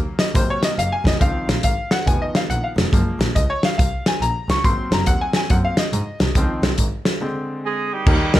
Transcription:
Already playing: C#3 F#3 A#3
0.19 D#5, snare, closed hi-hat
0.34 G#1 C3 F#3 A#3 C5, kick, closed hi-hat
0.50 C#5
0.63 D#5, snare, closed hi-hat
0.79 F#1 F5, closed hi-hat
0.92 G#5
1.05 F1 D#5, kick, snare, closed hi-hat
1.20 C#2 D#3 F3 C4 F5, kick, closed hi-hat
1.48 A#1, snare, closed hi-hat
1.63 G#1 F5, kick, closed hi-hat
1.91 F#5, snare, closed hi-hat
2.06 F1 D#3 F3 B3 G#5, kick, closed hi-hat
2.22 D#5
2.35 F5, snare, closed hi-hat
2.50 A#1 F#5, closed hi-hat
2.64 F5
2.77 F1, snare, closed hi-hat
2.92 F#1 F3 G#3 A#3, kick, closed hi-hat
3.20 A#1, snare, closed hi-hat
3.35 C#2 D#5, kick, closed hi-hat
3.50 C#5
3.63 F5, snare, closed hi-hat
3.78 C2 F5, kick, closed hi-hat
4.06 G#5, snare, closed hi-hat
4.21 A#1 A#5, closed hi-hat
4.49 C#2 C#6, snare, closed hi-hat
4.64 G#1 F#3 A#3 C4 C6, kick, closed hi-hat
4.92 F#1 A#5, snare, closed hi-hat
5.06 D#2 F#5, kick, closed hi-hat
5.21 G#5
5.33 G#5, snare, closed hi-hat
5.50 F#2 F#3 A#3 C4 F#5, kick, closed hi-hat
5.65 F5
5.77 D#5, snare, closed hi-hat
5.93 G#2, closed hi-hat
6.20 C2, snare, closed hi-hat
6.35 C#2 D#3 F3 C4, kick, closed hi-hat
6.63 C2, snare, closed hi-hat
6.78 G#1, kick, closed hi-hat
7.05 snare, closed hi-hat
7.21 D3 G#3 C4
7.65 G#3 G#4
7.93 G3 A#3 D#4 G4
8.06 D#2 D#3, kick, crash
8.34 D2 D#4 G4 A#4, snare, ride

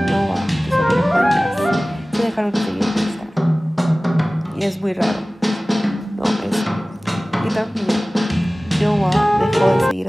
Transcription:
Already playing: G5
0.07 G2, kick, ride
0.34 snare
0.48 D#2, kick, hi-hat pedal, ride
0.71 C5, kick
0.82 A#4
0.89 F2 B4, kick, ride
1.02 D5
1.12 F5
1.16 G3 B3 D4 F4 B4, muted upright bass stroke
1.23 G#5
1.30 G2 G5, kick, hi-hat pedal, ride
1.44 B4
1.54 G3 C4 D4 D#4 G4 D5, muted upright bass stroke, ride
1.65 F5
1.71 D#2, snare
2.13 snare, hi-hat pedal
2.54 snare
2.81 snare
2.96 snare, hi-hat pedal
3.37 mid tom
3.78 hi-hat pedal, mid tom
4.04 mid tom
4.19 floor tom
4.45 floor tom
4.60 hi-hat pedal
5.01 snare
5.42 snare, hi-hat pedal
5.69 snare
5.84 high tom
6.24 snare, hi-hat pedal
6.52 snare
6.66 floor tom
7.07 floor tom, hi-hat pedal
7.33 floor tom
7.48 snare
7.75 snare
7.89 snare, hi-hat pedal
8.15 snare
8.30 F2, kick, ride
8.57 muted upright bass stroke
8.71 D#2, kick, snare, hi-hat pedal, ride
8.97 kick
9.12 D2 G#4, kick, ride
9.26 C2
9.39 G#1 A4
9.53 C2 C4 D#4 F4 G4 G#4 A#4, kick, hi-hat pedal, ride
9.67 G#1
9.80 F1 C5, ride

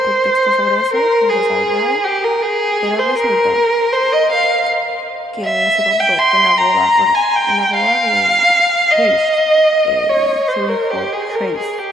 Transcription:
Already playing: C5
0.93 A#4
1.29 G#4
2.04 G4
2.24 A#4
2.42 G#4
2.99 C5
3.17 A#4
3.93 C5
4.12 D#5
4.31 F5
5.45 E5
6.00 G5
6.19 C6
6.58 A#5
7.15 G#5
7.36 G5
7.74 F5
8.90 D#5
10.09 C#5
10.48 C5
10.69 A#4
10.91 G4
11.12 G#4
11.35 A#4
11.57 G#4
11.78 G4

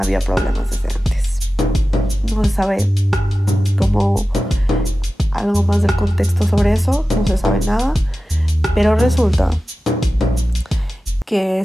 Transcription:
0.03 F1, cabasa
0.21 open hi-hat, cabasa
0.37 kick, cross-stick, open hi-hat, cabasa
0.55 open hi-hat
0.72 cabasa
0.90 open hi-hat, cabasa
1.06 kick, open hi-hat, cabasa
1.24 open hi-hat
1.41 cabasa
1.59 open hi-hat, low conga, cabasa
1.75 G1, kick, open hi-hat, cabasa
1.93 open hi-hat, low conga
2.10 cabasa
2.28 open hi-hat, cabasa
2.44 kick, open hi-hat, cabasa
2.62 open hi-hat
2.79 G2, cabasa
2.97 open hi-hat, cabasa
3.13 kick, cross-stick, open hi-hat, cabasa
3.31 open hi-hat
3.47 low conga, cabasa
3.66 open hi-hat, cabasa
3.82 kick, open hi-hat, cabasa
4.00 open hi-hat
4.17 F1, cabasa
4.35 open hi-hat, low conga, cabasa
4.51 F1, kick, open hi-hat, cabasa
4.69 open hi-hat, low conga
4.86 cabasa
5.04 open hi-hat, cabasa
5.20 kick, open hi-hat, cabasa
5.38 open hi-hat
5.54 F2, cabasa
5.73 open hi-hat, cabasa
5.89 kick, cross-stick, open hi-hat, cabasa
6.07 open hi-hat
6.24 cabasa
6.42 open hi-hat, cabasa
6.58 kick, open hi-hat, cabasa
6.76 open hi-hat
6.92 D#1, cabasa
7.10 open hi-hat, low conga, cabasa
7.27 kick, open hi-hat, cabasa
7.45 open hi-hat, low conga
7.62 cabasa
7.79 open hi-hat, cabasa
7.96 kick, open hi-hat, cabasa
8.14 open hi-hat
8.30 D#2, cabasa
8.48 open hi-hat, cabasa
8.64 kick, cross-stick, open hi-hat, cabasa
8.83 open hi-hat
8.99 low conga, cabasa
9.17 open hi-hat, cabasa
9.33 kick, open hi-hat, cabasa
9.52 open hi-hat
9.68 cabasa
9.86 open hi-hat, low conga, cabasa
10.02 A#1, kick, open hi-hat, cabasa
10.21 open hi-hat, low conga
10.37 cabasa
10.55 open hi-hat, cabasa
10.71 kick, open hi-hat, cabasa
10.90 open hi-hat
11.06 F1, cabasa

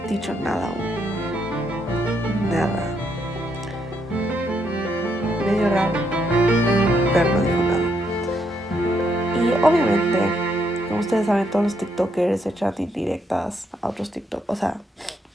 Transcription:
Already playing: F2 A4 F5
0.03 A3 C4 A4
0.22 G3 A3 G4
0.40 F3 F4
0.60 A3 A4
0.77 A1 A3 A4 E5
0.96 G3 G4 A4
1.15 F3 C4 F4
1.33 E3 A3 E4 C5
1.51 D3 D4 E4
1.69 E3 E4 A4
1.87 A#1 F3 F4 D5
2.05 A#3 A#4 D5
2.23 A3 D4 A4
2.41 F2 G3 G4 F5
2.61 F4
2.78 F3 F4 D5
2.96 C2 E3 E4 E5
3.18 C5
3.36 G4
3.54 C4 E5
3.73 C5 G5
3.92 G4 E5
4.10 F2 A3 A4 C5
4.29 C4 C5
4.48 A3 F4 A4
4.66 G3 C4 G4 D5
4.85 F3 F4 C5
5.03 A3 F4 A4
5.21 A1 A3 A4 C5
5.40 G3 G4 C5
5.57 F3 E4 F4
5.76 E3 C4 E4
5.94 D3 D4 C5
6.11 E3 E4
6.29 A#1 F3 F4 D5
6.48 A#3 A#4
6.66 G3 D4 G4 D5
6.86 C2 F3 F4 C5
7.05 E3 A#3 E4
7.23 G3 G4 C5
7.45 F2 F3 F4 A4
7.66 A4
7.85 F4
8.07 A3 A4
8.27 C5
8.49 A4
8.69 F2 F3 F4 A4
8.78 F3
8.85 A3
8.92 F4
8.99 C5
9.06 F5

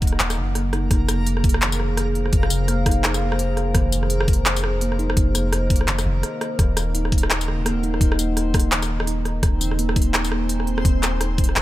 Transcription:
Already playing: D#1 A#3 D#4 A#4 D#5 F#5 A#5
0.02 kick, closed hi-hat
0.07 closed hi-hat
0.13 cross-stick
0.20 D#1, clap, closed hi-hat
0.30 cross-stick, tambourine
0.38 F#1 C#3
0.55 A#3, cross-stick, closed hi-hat
0.73 D#4, cross-stick, closed hi-hat
0.84 F1
0.91 F1 D#4 G#4, kick, cross-stick, closed hi-hat
1.08 A#3, cross-stick, closed hi-hat, tambourine
1.26 C5, closed hi-hat
1.37 cross-stick
1.44 kick, closed hi-hat
1.49 closed hi-hat
1.54 cross-stick
1.62 D#3, clap, closed hi-hat
1.72 F5, tambourine
1.80 cross-stick
1.97 cross-stick, closed hi-hat
2.15 closed hi-hat
2.26 cross-stick
2.33 F1, kick, closed hi-hat
2.43 cross-stick
2.50 C3, closed hi-hat, tambourine
2.68 A#3, cross-stick, closed hi-hat
2.86 D#4, kick, cross-stick, closed hi-hat
2.91 closed hi-hat
3.04 D#4, clap, closed hi-hat
3.14 cross-stick, tambourine
3.22 A#3
3.32 cross-stick
3.39 closed hi-hat
3.57 cross-stick, closed hi-hat
3.75 F1 D#3, kick, cross-stick, closed hi-hat
3.92 closed hi-hat, tambourine
4.03 cross-stick
4.10 closed hi-hat
4.20 D#5, cross-stick
4.28 kick, closed hi-hat
4.33 closed hi-hat
4.46 cross-stick, clap, closed hi-hat
4.56 tambourine
4.64 C3, cross-stick
4.81 A#3, closed hi-hat
4.92 cross-stick
4.99 D#4, closed hi-hat
5.10 cross-stick
5.17 F1 D#4, kick, closed hi-hat
5.35 A#3, cross-stick, closed hi-hat, tambourine
5.53 cross-stick, closed hi-hat
5.70 kick, closed hi-hat
5.76 closed hi-hat
5.81 cross-stick
5.88 F1 D#3, clap, closed hi-hat
5.99 cross-stick, tambourine
6.06 F1
6.23 cross-stick, closed hi-hat
6.41 cross-stick, closed hi-hat
6.59 D#1 D#3 C4 D#4 C5, kick, cross-stick, closed hi-hat
6.77 cross-stick, closed hi-hat, tambourine
6.95 D#4, closed hi-hat
7.05 F#5, cross-stick
7.12 kick, closed hi-hat
7.18 closed hi-hat
7.23 cross-stick
7.30 clap, closed hi-hat
7.41 tambourine
7.48 C#3 A#5, cross-stick
7.65 A#3, cross-stick, closed hi-hat
7.83 D#4, closed hi-hat
7.94 cross-stick
8.01 D#1 D#4, kick, closed hi-hat
8.12 cross-stick
8.19 A#3, closed hi-hat, tambourine
8.37 cross-stick, closed hi-hat
8.54 kick, cross-stick, closed hi-hat
8.59 closed hi-hat
8.72 D#3, clap, closed hi-hat
8.82 cross-stick, tambourine
9.00 cross-stick
9.07 D#4, closed hi-hat
9.25 cross-stick, closed hi-hat
9.43 D#1, kick, cross-stick, closed hi-hat
9.61 C#3, closed hi-hat, tambourine
9.71 cross-stick
9.77 A#3 G#5, closed hi-hat
9.89 cross-stick
9.96 D#4, kick, closed hi-hat
10.02 closed hi-hat
10.14 cross-stick, clap, closed hi-hat
10.24 tambourine
10.32 A#3, cross-stick
10.49 closed hi-hat
10.60 cross-stick
10.67 closed hi-hat
10.78 cross-stick
10.85 D#1 D#3, kick, closed hi-hat
11.03 cross-stick, clap, closed hi-hat, tambourine
11.21 D#4, cross-stick, closed hi-hat
11.38 kick, closed hi-hat
11.44 closed hi-hat
11.49 cross-stick
11.56 D#1, clap, closed hi-hat

